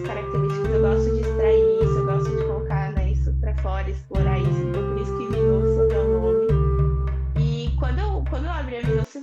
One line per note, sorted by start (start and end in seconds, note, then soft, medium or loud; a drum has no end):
0.00 0.43 C2 medium
0.04 0.49 G3 medium
0.04 0.67 G4 medium
0.04 darbuka tek medium
0.35 darbuka dum medium
0.49 0.63 G3 medium
0.49 darbuka ka soft
0.64 1.60 C2 medium
0.64 1.23 A3 medium
0.64 1.23 A4 medium
1.09 darbuka ka soft
1.23 1.82 A3 medium
1.23 1.85 A4 loud
1.23 darbuka tek medium
1.67 darbuka ka soft
1.81 2.77 C2 medium
1.81 2.23 G3 medium
1.81 2.41 G4 medium
1.81 darbuka dum medium
1.96 darbuka ka soft
2.10 darbuka dum medium
2.25 2.39 A3 medium
2.41 darbuka tek medium
2.70 darbuka dum medium
2.85 darbuka ka soft
2.97 3.94 C2 medium
3.43 darbuka ka soft
3.58 darbuka tek medium
4.02 darbuka ka soft
4.15 5.11 C2 medium
4.15 4.46 G3 medium
4.15 4.47 G4 medium
4.15 darbuka dum medium
4.31 darbuka ka soft
4.44 4.75 F3 medium
4.44 4.77 F4 medium
4.44 darbuka dum medium
4.74 5.32 G3 medium
4.74 5.04 G4 medium
4.74 darbuka tek medium
5.04 5.35 G4 medium
5.18 darbuka ka soft
5.30 6.28 C2 medium
5.30 5.89 A3 medium
5.30 5.92 A4 loud
5.76 darbuka ka soft
5.90 6.48 A3 medium
5.90 6.19 A4 medium
5.90 darbuka tek medium
6.21 6.52 A4 medium
6.35 darbuka ka soft
6.49 7.46 C2 medium
6.49 7.04 G3 medium
6.49 7.09 G4 medium
6.49 darbuka dum medium
6.64 darbuka ka soft
6.79 darbuka dum medium
7.07 darbuka tek medium
7.36 darbuka dum loud
7.51 darbuka ka soft
7.67 8.63 C2 medium
7.81 darbuka ka soft
7.96 darbuka ka soft
8.12 darbuka ka soft
8.26 darbuka tek medium
8.55 darbuka ka soft
8.69 darbuka ka soft
8.83 9.04 C2 medium
8.83 9.04 A3 medium
8.83 9.04 A4 medium
8.83 darbuka dum medium
8.98 darbuka ka soft